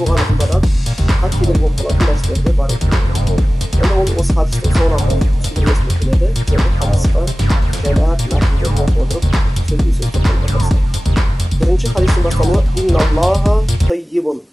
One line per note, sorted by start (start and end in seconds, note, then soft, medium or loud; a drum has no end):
0.06 0.17 F1 medium
0.06 0.16 D#2 loud
0.06 closed hi-hat medium
0.06 tambourine soft
0.17 0.24 D#2 medium
0.17 snare loud
0.17 clap loud
0.17 closed hi-hat medium
0.17 open hi-hat medium
0.17 mid tom medium
0.17 tambourine soft
0.29 0.40 F1 medium
0.29 0.33 F2 medium
0.29 mid tom medium
0.40 0.47 F1 medium
0.40 snare loud
0.40 mid tom medium
0.40 open hi-hat medium
0.40 open hi-hat loud
0.40 tambourine medium
0.52 0.63 F1 medium
0.52 closed hi-hat medium
0.52 mid tom medium
0.52 tambourine soft
0.63 0.67 F2 medium
0.63 kick loud
0.63 closed hi-hat medium
0.63 crash medium
0.63 ride medium
0.63 tambourine soft
0.75 0.86 F1 medium
0.86 0.93 A#2 medium
0.86 open hi-hat loud
0.86 ride medium
0.86 tambourine medium
0.98 1.09 F1 medium
0.98 1.07 D#2 loud
0.98 closed hi-hat medium
0.98 tambourine soft
1.09 1.16 F2 loud
1.09 kick loud
1.09 snare loud
1.09 clap loud
1.09 closed hi-hat medium
1.09 open hi-hat medium
1.09 ride medium
1.09 tambourine soft
1.21 1.31 F1 medium
1.21 1.33 F2 medium
1.32 1.43 F1 loud
1.32 1.45 G#2 medium
1.32 open hi-hat loud
1.32 ride medium
1.32 tambourine medium
1.44 1.55 F1 medium
1.44 1.53 F2 medium
1.44 closed hi-hat medium
1.44 tambourine soft
1.55 1.61 F2 medium
1.55 kick loud
1.55 closed hi-hat medium
1.55 ride medium
1.55 tambourine soft
1.67 1.78 F1 medium
1.67 ride soft
1.78 1.82 F2 medium
1.78 open hi-hat loud
1.78 ride medium
1.78 tambourine medium
1.89 2.00 F1 medium
1.89 1.99 D#2 loud
1.89 closed hi-hat medium
1.89 tambourine soft
2.01 2.07 D#2 medium
2.01 kick loud
2.01 snare loud
2.01 clap loud
2.01 closed hi-hat medium
2.01 ride medium
2.01 tambourine soft
2.12 2.23 F1 medium
2.12 2.16 F2 medium
2.12 snare soft
2.24 2.30 F1 medium
2.24 mid tom medium
2.24 open hi-hat loud
2.24 ride medium
2.24 tambourine medium
2.35 2.46 F1 medium
2.35 closed hi-hat medium
2.35 tambourine soft
2.46 2.50 F2 medium
2.46 kick loud
2.46 closed hi-hat medium
2.46 ride medium
2.46 tambourine soft
2.58 2.69 F1 medium
2.69 2.76 A#2 medium
2.69 open hi-hat loud
2.69 ride medium
2.69 tambourine medium
2.81 2.92 F1 medium
2.81 2.90 D#2 loud
2.81 closed hi-hat medium
2.81 ride soft
2.81 tambourine soft
2.92 2.99 F2 loud
2.92 kick loud
2.92 snare loud
2.92 clap loud
2.92 closed hi-hat medium
2.92 ride medium
2.92 tambourine soft
3.04 3.15 F1 medium
3.04 3.17 F2 medium
3.15 3.26 F1 loud
3.15 3.28 G#2 medium
3.15 open hi-hat loud
3.15 ride medium
3.15 tambourine medium
3.27 3.38 F1 medium
3.27 3.36 F2 medium
3.27 closed hi-hat medium
3.27 ride soft
3.27 tambourine soft
3.38 3.45 F2 medium
3.38 kick loud
3.38 closed hi-hat medium
3.38 ride medium
3.38 tambourine soft
3.50 3.61 F1 medium
3.61 3.65 F2 medium
3.61 open hi-hat loud
3.61 ride medium
3.61 tambourine medium
3.73 3.84 F1 medium
3.73 3.82 D#2 loud
3.73 closed hi-hat medium
3.73 tambourine soft
3.84 kick loud
3.84 snare loud
3.84 clap loud
3.84 closed hi-hat medium
3.84 ride medium
3.84 tambourine soft
3.96 4.07 F1 medium
3.96 3.99 F2 medium
4.07 4.13 F1 medium
4.07 mid tom medium
4.07 open hi-hat loud
4.07 ride medium
4.07 tambourine medium
4.19 4.29 F1 medium
4.19 closed hi-hat medium
4.19 tambourine soft
4.30 4.34 F2 medium
4.30 kick loud
4.30 closed hi-hat medium
4.30 ride medium
4.30 tambourine soft
4.41 4.52 F1 medium
4.52 4.59 A#2 medium
4.52 open hi-hat loud
4.52 ride medium
4.52 tambourine medium
4.64 4.75 F1 medium
4.64 4.73 D#2 loud
4.64 closed hi-hat medium
4.64 tambourine soft
4.75 4.82 F2 loud
4.75 kick loud
4.75 snare loud
4.75 clap loud
4.75 closed hi-hat medium
4.75 open hi-hat medium
4.75 ride medium
4.75 tambourine soft
4.87 4.98 F1 medium
4.87 5.00 F2 medium
4.98 5.09 F1 loud
4.98 5.12 G#2 medium
4.98 open hi-hat loud
4.98 ride medium
4.98 tambourine medium
5.10 5.21 F1 medium
5.10 5.19 F2 medium
5.10 closed hi-hat medium
5.10 tambourine soft
5.21 5.28 F2 medium
5.21 kick loud
5.21 closed hi-hat medium
5.21 ride medium
5.21 tambourine soft
5.33 5.44 F1 medium
5.33 ride soft
5.44 5.48 F2 medium
5.44 open hi-hat loud
5.44 ride medium
5.44 tambourine medium
5.56 5.67 F1 medium
5.56 5.65 D#2 loud
5.56 closed hi-hat medium
5.56 tambourine soft
5.67 5.74 D#2 medium
5.67 kick loud
5.67 snare loud
5.67 clap loud
5.67 closed hi-hat medium
5.67 ride medium
5.67 tambourine soft
5.79 5.90 F1 medium
5.79 5.83 F2 medium
5.79 snare soft
5.90 5.97 F1 medium
5.90 mid tom loud
5.90 open hi-hat loud
5.90 ride medium
5.90 tambourine medium
6.02 6.13 F1 medium
6.02 closed hi-hat medium
6.02 tambourine soft
6.13 6.17 F2 medium
6.13 kick loud
6.13 closed hi-hat medium
6.13 ride medium
6.13 tambourine soft
6.25 6.36 F1 medium
6.36 6.42 A#2 medium
6.36 open hi-hat loud
6.36 ride medium
6.36 tambourine medium
6.48 6.59 F1 medium
6.48 6.57 D#2 loud
6.48 closed hi-hat medium
6.48 ride soft
6.48 tambourine soft
6.59 kick loud
6.59 snare loud
6.59 clap loud
6.59 closed hi-hat medium
6.59 ride medium
6.59 tambourine soft
6.70 6.81 F1 medium
6.70 6.83 F2 medium
6.82 6.93 F1 loud
6.82 6.95 G#2 medium
6.82 open hi-hat loud
6.82 ride medium
6.82 tambourine medium
6.93 7.04 F1 medium
6.93 7.03 F2 medium
6.93 closed hi-hat medium
6.93 mid tom medium
6.93 ride soft
6.93 tambourine soft
7.04 7.11 F2 medium
7.04 kick loud
7.04 snare loud
7.04 closed hi-hat medium
7.04 ride medium
7.04 tambourine soft
7.16 7.27 F1 medium
7.27 7.31 C3 medium
7.27 open hi-hat loud
7.27 ride medium
7.27 tambourine medium
7.39 7.50 F1 medium
7.39 7.52 G2 medium
7.39 snare loud
7.39 closed hi-hat medium
7.39 ride medium
7.39 tambourine soft
7.50 7.60 F2 medium
7.50 kick loud
7.50 clap loud
7.50 closed hi-hat medium
7.50 ride medium
7.50 tambourine soft
7.62 7.73 F1 medium
7.62 7.71 D#2 medium
7.62 ride medium
7.73 7.80 F2 loud
7.73 snare loud
7.73 mid tom loud
7.73 open hi-hat loud
7.73 ride medium
7.73 tambourine medium
7.85 7.96 F1 medium
7.85 7.94 D#2 medium
7.85 closed hi-hat medium
7.85 tambourine soft
7.96 8.00 F2 medium
7.96 kick loud
7.96 closed hi-hat medium
7.96 ride medium
7.96 tambourine soft
8.08 8.19 F1 medium
8.19 8.26 A#2 medium
8.19 open hi-hat loud
8.19 ride medium
8.19 tambourine medium
8.31 8.42 F1 medium
8.31 8.40 D#2 loud
8.31 closed hi-hat medium
8.31 tambourine soft
8.42 kick loud
8.42 snare loud
8.42 clap loud
8.42 closed hi-hat medium
8.42 open hi-hat medium
8.42 ride medium
8.42 tambourine soft
8.54 8.64 F1 medium
8.54 8.66 F2 medium
8.65 8.76 F1 loud
8.65 8.78 G#2 medium
8.65 open hi-hat loud
8.65 ride medium
8.65 tambourine medium
8.76 8.88 F1 medium
8.76 8.86 F2 medium
8.76 closed hi-hat medium
8.76 tambourine soft
8.88 8.94 F2 medium
8.88 kick loud
8.88 closed hi-hat medium
8.88 ride medium
8.88 tambourine soft
9.00 9.10 F1 medium
9.00 ride soft
9.11 9.15 F2 medium
9.11 open hi-hat loud
9.11 ride medium
9.11 tambourine medium
9.22 9.33 F1 medium
9.22 9.32 D#2 loud
9.22 closed hi-hat medium
9.22 tambourine soft
9.34 9.40 D#2 medium
9.34 kick loud
9.34 snare loud
9.34 clap loud
9.34 closed hi-hat medium
9.34 ride medium
9.34 tambourine soft
9.45 9.56 F1 medium
9.45 9.49 F2 medium
9.45 snare soft
9.56 9.63 F1 medium
9.56 mid tom loud
9.56 open hi-hat loud
9.56 ride medium
9.56 tambourine medium
9.68 9.79 F1 medium
9.68 closed hi-hat medium
9.68 tambourine soft
9.79 9.83 F2 medium
9.79 kick loud
9.79 closed hi-hat medium
9.79 ride medium
9.79 tambourine soft
9.91 10.02 F1 medium
10.02 10.09 A#2 medium
10.02 open hi-hat loud
10.02 ride medium
10.02 tambourine medium
10.14 10.25 F1 medium
10.14 10.23 D#2 loud
10.14 closed hi-hat medium
10.14 ride soft
10.14 tambourine soft
10.25 10.32 F2 loud
10.25 kick loud
10.25 snare loud
10.25 clap loud
10.25 closed hi-hat medium
10.25 ride medium
10.25 tambourine soft
10.37 10.47 F1 medium
10.37 10.50 F2 medium
10.48 10.59 F1 loud
10.48 10.61 G#2 medium
10.48 open hi-hat loud
10.48 ride medium
10.48 tambourine medium
10.60 10.71 F1 medium
10.60 10.69 F2 medium
10.60 closed hi-hat medium
10.60 ride soft
10.60 tambourine soft
10.71 10.77 F2 medium
10.71 kick loud
10.71 closed hi-hat medium
10.71 ride medium
10.71 tambourine soft
10.83 10.94 F1 medium
10.94 10.98 F2 medium
10.94 open hi-hat loud
10.94 ride medium
10.94 tambourine medium
11.06 11.17 F1 medium
11.06 11.15 D#2 loud
11.06 closed hi-hat medium
11.06 tambourine soft
11.17 11.23 D#2 medium
11.17 kick loud
11.17 snare loud
11.17 clap loud
11.17 closed hi-hat medium
11.17 ride medium
11.17 tambourine soft
11.28 11.39 F1 medium
11.28 11.32 F2 medium
11.40 11.46 F1 medium
11.40 mid tom loud
11.40 open hi-hat loud
11.40 ride medium
11.40 tambourine medium
11.51 11.62 F1 medium
11.51 closed hi-hat medium
11.51 tambourine soft
11.63 11.66 F2 medium
11.63 kick loud
11.63 closed hi-hat medium
11.63 ride medium
11.63 tambourine soft
11.74 11.85 F1 medium
11.86 11.92 A#2 medium
11.86 open hi-hat loud
11.86 ride medium
11.86 tambourine medium
11.97 12.08 F1 medium
11.97 12.06 D#2 loud
11.97 closed hi-hat medium
11.97 tambourine soft
12.08 12.15 F2 loud
12.08 kick loud
12.08 snare loud
12.08 clap loud
12.08 closed hi-hat medium
12.08 open hi-hat medium
12.08 ride medium
12.08 tambourine soft
12.20 12.31 F1 medium
12.20 12.33 F2 medium
12.31 12.42 F1 loud
12.31 12.45 G#2 medium
12.31 open hi-hat loud
12.31 ride medium
12.31 tambourine medium
12.43 12.54 F1 medium
12.43 12.52 F2 medium
12.43 closed hi-hat medium
12.43 tambourine soft
12.54 12.61 F2 medium
12.54 kick loud
12.54 closed hi-hat medium
12.54 ride medium
12.54 tambourine soft
12.66 12.77 F1 medium
12.66 ride soft
12.77 12.81 F2 medium
12.77 open hi-hat loud
12.77 ride medium
12.77 tambourine medium
12.89 13.00 F1 medium
12.89 12.98 D#2 loud
12.89 closed hi-hat medium
12.89 tambourine soft
13.00 kick loud
13.00 snare loud
13.00 clap loud
13.00 closed hi-hat medium
13.00 ride medium
13.00 tambourine soft
13.12 13.23 F1 medium
13.12 13.15 F2 medium
13.12 snare soft
13.23 13.29 F1 medium
13.23 mid tom loud
13.23 open hi-hat loud
13.23 ride medium
13.23 tambourine medium
13.34 13.46 F1 medium
13.34 closed hi-hat medium
13.34 tambourine soft
13.46 13.50 F2 medium
13.46 kick loud
13.46 closed hi-hat medium
13.46 ride medium
13.46 tambourine soft
13.57 13.68 F1 medium
13.69 13.75 A#2 medium
13.69 mid tom medium
13.69 open hi-hat loud
13.69 ride medium
13.69 tambourine medium
13.80 13.90 F1 medium
13.80 13.90 D#2 loud
13.80 closed hi-hat medium
13.80 ride soft
13.80 tambourine soft